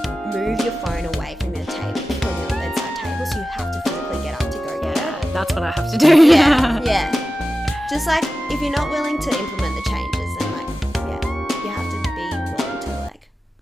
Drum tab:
CC |----------------|x---------------|----------------|----------------|
HH |x-x-x-o-x-xx----|-xx-x-o-x-xxx-o-|xxx-x-o-x-xxx-o-|x-x-x-o-x-x-x-o-|
CP |----x-----------|----x-------x---|----x-------x---|----x-------x---|
SD |----o-------o-oo|----o-------o---|----o-------o---|----o-------o---|
BD |o-----o-o-o-----|o-o-----o-------|o-----o-o-o----o|o-o-----o-------|

CC |----------------|----------------|
HH |x-x-x-o-x-x-x-o-|x-x-x-o-x-xxx-o-|
CP |----x-------x---|----x-------x---|
SD |----o-------o---|----o-------o---|
BD |o-----o-o-o----o|o-o-----o-------|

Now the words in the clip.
move your phone away from your table from your bedside table, so you have to physically get up to go get it. Yeah, that's what I have to do. Yeah, yeah. Just like if you're not willing to implement the changes, then like yeah, you have to be willing to like